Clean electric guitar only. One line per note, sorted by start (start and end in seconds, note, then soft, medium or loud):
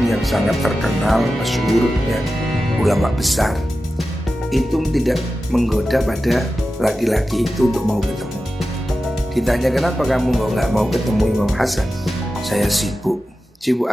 0.00 0.22 F#3 medium
0.00 0.22 C#4 medium
0.00 0.24 F#4 medium
0.00 0.24 A#4 medium
0.23 0.50 F#3 medium
0.23 0.52 C#4 medium
0.23 0.52 F#4 medium
0.23 0.53 A#4 medium
0.52 0.66 F#3 medium
0.52 0.67 C#4 medium
0.52 0.66 F#4 medium
0.52 0.65 A#4 medium
0.66 1.10 C#4 medium
0.66 1.10 F#4 medium
0.66 1.10 A#4 medium
1.09 1.53 B2 medium
1.09 1.53 D#3 medium
1.09 1.53 F#3 loud
1.09 1.53 B3 loud
1.09 1.52 D#4 loud
1.09 1.51 B4 loud
1.52 1.94 F#3 medium
1.52 1.95 B3 medium
1.52 1.97 D#4 medium
1.52 1.96 B4 medium
1.95 2.53 F#3 medium
1.95 2.54 B3 medium
1.95 2.55 D#4 medium
1.95 2.55 B4 medium
2.54 2.81 F#3 medium
2.54 2.82 B3 medium
2.54 2.83 D#4 medium
2.54 2.84 B4 medium
2.82 2.97 F#3 medium
2.82 2.98 B3 medium
2.82 2.97 D#4 medium
2.82 2.95 B4 medium
2.96 3.42 F#3 medium
2.96 3.41 B3 medium
2.96 3.41 D#4 medium
2.96 3.40 B4 medium
8.02 8.45 F#3 medium
8.02 8.46 C#4 medium
8.02 8.46 F#4 loud
8.02 8.44 A#4 loud
8.45 8.76 C#4 soft
8.45 8.74 F#4 medium
8.45 8.73 A#4 medium
8.74 9.46 C#4 soft
8.74 9.48 F#4 soft
8.74 9.46 A#4 medium
9.46 9.75 F#3 medium
9.46 9.76 C#4 medium
9.46 9.76 F#4 medium
9.46 9.77 A#4 medium
9.76 10.04 F#3 medium
9.76 10.05 C#4 medium
9.76 10.05 F#4 medium
9.76 10.06 A#4 medium
10.05 10.33 F#3 medium
10.05 10.34 C#4 medium
10.05 10.34 F#4 medium
10.05 10.35 A#4 medium
10.33 10.76 B2 medium
10.33 10.77 D#3 medium
10.33 10.77 F#3 loud
10.33 10.77 B3 medium
10.33 10.76 D#4 loud
10.33 10.76 B4 loud
10.77 11.07 F#3 soft
10.77 11.06 B3 medium
10.77 11.05 D#4 medium
10.77 11.04 B4 medium
11.05 11.76 F#3 soft
11.05 11.78 B3 soft
11.05 11.79 D#4 soft
11.05 11.80 B4 medium
11.78 12.05 F#3 medium
11.78 12.06 B3 medium
11.78 12.07 D#4 medium
11.78 12.08 B4 medium
12.06 12.34 F#3 medium
12.06 12.35 B3 medium
12.06 12.36 D#4 medium
12.06 12.36 B4 medium
12.35 12.64 F#3 medium
12.35 12.64 B3 medium
12.35 12.65 D#4 medium
12.35 12.65 B4 medium
12.64 12.87 G#2 medium
12.64 12.87 D#3 medium
12.64 12.87 G#3 medium
12.64 12.88 B3 loud
12.64 12.88 D#4 medium
12.64 12.88 B4 medium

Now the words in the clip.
yang sangat terkenal, masyhur, ya, ulama besar. Itu tidak menggoda pada laki-laki itu untuk mau ketemu. Ditanya kenapa kamu nggak mau ketemu Imam Hasan? Saya sibuk. Sibuk